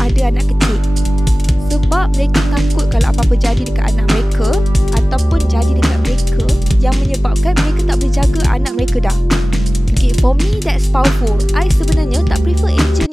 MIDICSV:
0, 0, Header, 1, 4, 480
1, 0, Start_track
1, 0, Tempo, 434783
1, 1643, Time_signature, 4, 2, 24, 8
1, 14420, End_track
2, 0, Start_track
2, 0, Title_t, "Analog synth pad"
2, 0, Program_c, 0, 89
2, 0, Note_on_c, 0, 55, 78
2, 0, Note_on_c, 0, 62, 81
2, 3562, Note_on_c, 0, 67, 80
2, 3592, Note_off_c, 0, 62, 0
2, 7403, Note_on_c, 0, 65, 80
2, 7430, Note_off_c, 0, 67, 0
2, 11230, Note_off_c, 0, 55, 0
2, 11243, Note_on_c, 0, 55, 81
2, 11243, Note_on_c, 0, 67, 82
2, 11271, Note_off_c, 0, 65, 0
2, 14420, Note_off_c, 0, 55, 0
2, 14420, Note_off_c, 0, 67, 0
2, 14420, End_track
3, 0, Start_track
3, 0, Title_t, "Sub bass"
3, 0, Program_c, 1, 38
3, 0, Note_on_c, 1, 31, 94
3, 1147, Note_off_c, 1, 31, 0
3, 1162, Note_on_c, 1, 31, 99
3, 1867, Note_off_c, 1, 31, 0
3, 1883, Note_on_c, 1, 31, 97
3, 2827, Note_off_c, 1, 31, 0
3, 2843, Note_on_c, 1, 31, 97
3, 3547, Note_off_c, 1, 31, 0
3, 3562, Note_on_c, 1, 31, 95
3, 4986, Note_off_c, 1, 31, 0
3, 5004, Note_on_c, 1, 31, 96
3, 5707, Note_off_c, 1, 31, 0
3, 5721, Note_on_c, 1, 38, 100
3, 6666, Note_off_c, 1, 38, 0
3, 6683, Note_on_c, 1, 29, 100
3, 7387, Note_off_c, 1, 29, 0
3, 7403, Note_on_c, 1, 31, 97
3, 8827, Note_off_c, 1, 31, 0
3, 8844, Note_on_c, 1, 31, 96
3, 9547, Note_off_c, 1, 31, 0
3, 9801, Note_on_c, 1, 29, 98
3, 11226, Note_off_c, 1, 29, 0
3, 11242, Note_on_c, 1, 31, 100
3, 12666, Note_off_c, 1, 31, 0
3, 12682, Note_on_c, 1, 31, 98
3, 13387, Note_off_c, 1, 31, 0
3, 13403, Note_on_c, 1, 38, 100
3, 14347, Note_off_c, 1, 38, 0
3, 14361, Note_on_c, 1, 29, 99
3, 14420, Note_off_c, 1, 29, 0
3, 14420, End_track
4, 0, Start_track
4, 0, Title_t, "Drums"
4, 104, Note_on_c, 9, 36, 66
4, 202, Note_on_c, 9, 42, 80
4, 215, Note_off_c, 9, 36, 0
4, 312, Note_off_c, 9, 42, 0
4, 443, Note_on_c, 9, 46, 59
4, 553, Note_off_c, 9, 46, 0
4, 683, Note_on_c, 9, 38, 126
4, 683, Note_on_c, 9, 39, 93
4, 683, Note_on_c, 9, 42, 77
4, 793, Note_off_c, 9, 38, 0
4, 793, Note_off_c, 9, 39, 0
4, 793, Note_off_c, 9, 42, 0
4, 923, Note_on_c, 9, 42, 50
4, 1034, Note_off_c, 9, 42, 0
4, 1064, Note_on_c, 9, 42, 36
4, 1064, Note_on_c, 9, 82, 54
4, 1162, Note_off_c, 9, 42, 0
4, 1162, Note_on_c, 9, 42, 75
4, 1175, Note_off_c, 9, 82, 0
4, 1272, Note_off_c, 9, 42, 0
4, 1304, Note_on_c, 9, 42, 36
4, 1402, Note_on_c, 9, 46, 87
4, 1403, Note_on_c, 9, 36, 110
4, 1414, Note_off_c, 9, 42, 0
4, 1512, Note_off_c, 9, 46, 0
4, 1513, Note_off_c, 9, 36, 0
4, 1542, Note_on_c, 9, 42, 49
4, 1592, Note_off_c, 9, 42, 0
4, 1592, Note_on_c, 9, 42, 62
4, 1641, Note_off_c, 9, 42, 0
4, 1641, Note_on_c, 9, 42, 71
4, 1643, Note_on_c, 9, 36, 126
4, 1752, Note_off_c, 9, 42, 0
4, 1753, Note_off_c, 9, 36, 0
4, 1882, Note_on_c, 9, 42, 50
4, 1882, Note_on_c, 9, 82, 55
4, 1992, Note_off_c, 9, 42, 0
4, 1992, Note_off_c, 9, 82, 0
4, 2024, Note_on_c, 9, 36, 63
4, 2120, Note_on_c, 9, 42, 77
4, 2135, Note_off_c, 9, 36, 0
4, 2231, Note_off_c, 9, 42, 0
4, 2361, Note_on_c, 9, 46, 61
4, 2472, Note_off_c, 9, 46, 0
4, 2602, Note_on_c, 9, 38, 121
4, 2602, Note_on_c, 9, 39, 87
4, 2602, Note_on_c, 9, 42, 75
4, 2712, Note_off_c, 9, 38, 0
4, 2712, Note_off_c, 9, 39, 0
4, 2712, Note_off_c, 9, 42, 0
4, 2841, Note_on_c, 9, 38, 64
4, 2841, Note_on_c, 9, 42, 51
4, 2951, Note_off_c, 9, 38, 0
4, 2951, Note_off_c, 9, 42, 0
4, 2983, Note_on_c, 9, 42, 35
4, 2983, Note_on_c, 9, 82, 55
4, 3082, Note_off_c, 9, 42, 0
4, 3082, Note_on_c, 9, 42, 74
4, 3093, Note_off_c, 9, 82, 0
4, 3192, Note_off_c, 9, 42, 0
4, 3223, Note_on_c, 9, 42, 35
4, 3224, Note_on_c, 9, 36, 64
4, 3322, Note_on_c, 9, 46, 89
4, 3323, Note_off_c, 9, 36, 0
4, 3323, Note_on_c, 9, 36, 107
4, 3334, Note_off_c, 9, 42, 0
4, 3433, Note_off_c, 9, 36, 0
4, 3433, Note_off_c, 9, 46, 0
4, 3465, Note_on_c, 9, 42, 47
4, 3513, Note_off_c, 9, 42, 0
4, 3513, Note_on_c, 9, 42, 62
4, 3563, Note_off_c, 9, 42, 0
4, 3563, Note_on_c, 9, 36, 121
4, 3563, Note_on_c, 9, 42, 73
4, 3673, Note_off_c, 9, 36, 0
4, 3673, Note_off_c, 9, 42, 0
4, 3803, Note_on_c, 9, 38, 62
4, 3803, Note_on_c, 9, 42, 50
4, 3803, Note_on_c, 9, 82, 56
4, 3913, Note_off_c, 9, 38, 0
4, 3913, Note_off_c, 9, 42, 0
4, 3913, Note_off_c, 9, 82, 0
4, 3944, Note_on_c, 9, 36, 63
4, 4044, Note_on_c, 9, 42, 74
4, 4054, Note_off_c, 9, 36, 0
4, 4154, Note_off_c, 9, 42, 0
4, 4284, Note_on_c, 9, 46, 62
4, 4394, Note_off_c, 9, 46, 0
4, 4523, Note_on_c, 9, 38, 118
4, 4523, Note_on_c, 9, 39, 87
4, 4523, Note_on_c, 9, 42, 77
4, 4633, Note_off_c, 9, 38, 0
4, 4633, Note_off_c, 9, 39, 0
4, 4633, Note_off_c, 9, 42, 0
4, 4764, Note_on_c, 9, 42, 51
4, 4874, Note_off_c, 9, 42, 0
4, 4905, Note_on_c, 9, 42, 35
4, 4905, Note_on_c, 9, 82, 54
4, 5004, Note_off_c, 9, 42, 0
4, 5004, Note_on_c, 9, 42, 75
4, 5015, Note_off_c, 9, 82, 0
4, 5114, Note_off_c, 9, 42, 0
4, 5145, Note_on_c, 9, 42, 35
4, 5243, Note_on_c, 9, 36, 107
4, 5244, Note_on_c, 9, 46, 94
4, 5256, Note_off_c, 9, 42, 0
4, 5353, Note_off_c, 9, 36, 0
4, 5355, Note_off_c, 9, 46, 0
4, 5385, Note_on_c, 9, 42, 47
4, 5434, Note_off_c, 9, 42, 0
4, 5434, Note_on_c, 9, 42, 62
4, 5483, Note_on_c, 9, 36, 117
4, 5484, Note_off_c, 9, 42, 0
4, 5484, Note_on_c, 9, 42, 77
4, 5593, Note_off_c, 9, 36, 0
4, 5594, Note_off_c, 9, 42, 0
4, 5723, Note_on_c, 9, 42, 52
4, 5723, Note_on_c, 9, 82, 54
4, 5834, Note_off_c, 9, 42, 0
4, 5834, Note_off_c, 9, 82, 0
4, 5864, Note_on_c, 9, 36, 59
4, 5964, Note_on_c, 9, 42, 80
4, 5975, Note_off_c, 9, 36, 0
4, 6074, Note_off_c, 9, 42, 0
4, 6203, Note_on_c, 9, 46, 65
4, 6313, Note_off_c, 9, 46, 0
4, 6443, Note_on_c, 9, 38, 118
4, 6443, Note_on_c, 9, 39, 87
4, 6443, Note_on_c, 9, 42, 80
4, 6553, Note_off_c, 9, 38, 0
4, 6553, Note_off_c, 9, 39, 0
4, 6553, Note_off_c, 9, 42, 0
4, 6683, Note_on_c, 9, 38, 59
4, 6683, Note_on_c, 9, 42, 52
4, 6794, Note_off_c, 9, 38, 0
4, 6794, Note_off_c, 9, 42, 0
4, 6824, Note_on_c, 9, 42, 37
4, 6824, Note_on_c, 9, 82, 53
4, 6924, Note_off_c, 9, 42, 0
4, 6924, Note_on_c, 9, 42, 77
4, 6935, Note_off_c, 9, 82, 0
4, 7034, Note_off_c, 9, 42, 0
4, 7064, Note_on_c, 9, 36, 60
4, 7066, Note_on_c, 9, 42, 37
4, 7163, Note_off_c, 9, 36, 0
4, 7163, Note_on_c, 9, 36, 104
4, 7164, Note_on_c, 9, 46, 93
4, 7176, Note_off_c, 9, 42, 0
4, 7273, Note_off_c, 9, 36, 0
4, 7275, Note_off_c, 9, 46, 0
4, 7305, Note_on_c, 9, 42, 49
4, 7355, Note_off_c, 9, 42, 0
4, 7355, Note_on_c, 9, 42, 64
4, 7403, Note_on_c, 9, 36, 116
4, 7405, Note_off_c, 9, 42, 0
4, 7405, Note_on_c, 9, 42, 77
4, 7513, Note_off_c, 9, 36, 0
4, 7515, Note_off_c, 9, 42, 0
4, 7644, Note_on_c, 9, 38, 59
4, 7644, Note_on_c, 9, 42, 56
4, 7644, Note_on_c, 9, 82, 51
4, 7755, Note_off_c, 9, 38, 0
4, 7755, Note_off_c, 9, 42, 0
4, 7755, Note_off_c, 9, 82, 0
4, 7784, Note_on_c, 9, 36, 59
4, 7884, Note_on_c, 9, 42, 84
4, 7895, Note_off_c, 9, 36, 0
4, 7994, Note_off_c, 9, 42, 0
4, 8124, Note_on_c, 9, 46, 64
4, 8234, Note_off_c, 9, 46, 0
4, 8364, Note_on_c, 9, 38, 116
4, 8364, Note_on_c, 9, 39, 88
4, 8364, Note_on_c, 9, 42, 82
4, 8475, Note_off_c, 9, 38, 0
4, 8475, Note_off_c, 9, 39, 0
4, 8475, Note_off_c, 9, 42, 0
4, 8604, Note_on_c, 9, 42, 54
4, 8714, Note_off_c, 9, 42, 0
4, 8745, Note_on_c, 9, 42, 38
4, 8745, Note_on_c, 9, 82, 52
4, 8843, Note_off_c, 9, 42, 0
4, 8843, Note_on_c, 9, 42, 80
4, 8856, Note_off_c, 9, 82, 0
4, 8954, Note_off_c, 9, 42, 0
4, 8985, Note_on_c, 9, 42, 37
4, 9083, Note_on_c, 9, 36, 102
4, 9084, Note_on_c, 9, 46, 99
4, 9095, Note_off_c, 9, 42, 0
4, 9193, Note_off_c, 9, 36, 0
4, 9195, Note_off_c, 9, 46, 0
4, 9224, Note_on_c, 9, 42, 51
4, 9274, Note_off_c, 9, 42, 0
4, 9274, Note_on_c, 9, 42, 65
4, 9323, Note_off_c, 9, 42, 0
4, 9323, Note_on_c, 9, 36, 117
4, 9323, Note_on_c, 9, 42, 82
4, 9433, Note_off_c, 9, 36, 0
4, 9433, Note_off_c, 9, 42, 0
4, 9563, Note_on_c, 9, 42, 57
4, 9563, Note_on_c, 9, 82, 50
4, 9673, Note_off_c, 9, 42, 0
4, 9673, Note_off_c, 9, 82, 0
4, 9704, Note_on_c, 9, 36, 59
4, 9803, Note_on_c, 9, 42, 83
4, 9814, Note_off_c, 9, 36, 0
4, 9914, Note_off_c, 9, 42, 0
4, 10044, Note_on_c, 9, 46, 66
4, 10155, Note_off_c, 9, 46, 0
4, 10282, Note_on_c, 9, 38, 115
4, 10282, Note_on_c, 9, 39, 91
4, 10282, Note_on_c, 9, 42, 82
4, 10393, Note_off_c, 9, 38, 0
4, 10393, Note_off_c, 9, 39, 0
4, 10393, Note_off_c, 9, 42, 0
4, 10523, Note_on_c, 9, 38, 59
4, 10523, Note_on_c, 9, 42, 54
4, 10634, Note_off_c, 9, 38, 0
4, 10634, Note_off_c, 9, 42, 0
4, 10665, Note_on_c, 9, 42, 39
4, 10665, Note_on_c, 9, 82, 50
4, 10762, Note_off_c, 9, 42, 0
4, 10762, Note_on_c, 9, 42, 84
4, 10775, Note_off_c, 9, 82, 0
4, 10873, Note_off_c, 9, 42, 0
4, 10903, Note_on_c, 9, 36, 59
4, 10905, Note_on_c, 9, 42, 39
4, 11002, Note_off_c, 9, 36, 0
4, 11002, Note_on_c, 9, 36, 105
4, 11003, Note_on_c, 9, 46, 96
4, 11015, Note_off_c, 9, 42, 0
4, 11113, Note_off_c, 9, 36, 0
4, 11113, Note_off_c, 9, 46, 0
4, 11144, Note_on_c, 9, 42, 52
4, 11193, Note_off_c, 9, 42, 0
4, 11193, Note_on_c, 9, 42, 69
4, 11242, Note_off_c, 9, 42, 0
4, 11242, Note_on_c, 9, 36, 123
4, 11242, Note_on_c, 9, 42, 79
4, 11352, Note_off_c, 9, 42, 0
4, 11353, Note_off_c, 9, 36, 0
4, 11482, Note_on_c, 9, 38, 62
4, 11482, Note_on_c, 9, 42, 56
4, 11482, Note_on_c, 9, 82, 51
4, 11592, Note_off_c, 9, 38, 0
4, 11592, Note_off_c, 9, 42, 0
4, 11592, Note_off_c, 9, 82, 0
4, 11623, Note_on_c, 9, 36, 60
4, 11721, Note_on_c, 9, 42, 82
4, 11734, Note_off_c, 9, 36, 0
4, 11832, Note_off_c, 9, 42, 0
4, 11963, Note_on_c, 9, 46, 63
4, 12073, Note_off_c, 9, 46, 0
4, 12203, Note_on_c, 9, 38, 122
4, 12203, Note_on_c, 9, 39, 93
4, 12203, Note_on_c, 9, 42, 85
4, 12313, Note_off_c, 9, 38, 0
4, 12313, Note_off_c, 9, 39, 0
4, 12313, Note_off_c, 9, 42, 0
4, 12443, Note_on_c, 9, 42, 57
4, 12553, Note_off_c, 9, 42, 0
4, 12584, Note_on_c, 9, 42, 38
4, 12584, Note_on_c, 9, 82, 51
4, 12683, Note_off_c, 9, 42, 0
4, 12683, Note_on_c, 9, 42, 84
4, 12695, Note_off_c, 9, 82, 0
4, 12793, Note_off_c, 9, 42, 0
4, 12824, Note_on_c, 9, 42, 39
4, 12923, Note_on_c, 9, 36, 108
4, 12923, Note_on_c, 9, 46, 91
4, 12934, Note_off_c, 9, 42, 0
4, 13033, Note_off_c, 9, 36, 0
4, 13033, Note_off_c, 9, 46, 0
4, 13064, Note_on_c, 9, 42, 52
4, 13113, Note_off_c, 9, 42, 0
4, 13113, Note_on_c, 9, 42, 67
4, 13162, Note_off_c, 9, 42, 0
4, 13162, Note_on_c, 9, 42, 77
4, 13163, Note_on_c, 9, 36, 127
4, 13273, Note_off_c, 9, 36, 0
4, 13273, Note_off_c, 9, 42, 0
4, 13402, Note_on_c, 9, 42, 53
4, 13402, Note_on_c, 9, 82, 53
4, 13512, Note_off_c, 9, 42, 0
4, 13512, Note_off_c, 9, 82, 0
4, 13544, Note_on_c, 9, 36, 65
4, 13641, Note_on_c, 9, 42, 82
4, 13654, Note_off_c, 9, 36, 0
4, 13752, Note_off_c, 9, 42, 0
4, 13881, Note_on_c, 9, 46, 62
4, 13992, Note_off_c, 9, 46, 0
4, 14122, Note_on_c, 9, 38, 123
4, 14122, Note_on_c, 9, 39, 95
4, 14122, Note_on_c, 9, 42, 79
4, 14232, Note_off_c, 9, 38, 0
4, 14232, Note_off_c, 9, 39, 0
4, 14232, Note_off_c, 9, 42, 0
4, 14362, Note_on_c, 9, 38, 66
4, 14362, Note_on_c, 9, 42, 54
4, 14420, Note_off_c, 9, 38, 0
4, 14420, Note_off_c, 9, 42, 0
4, 14420, End_track
0, 0, End_of_file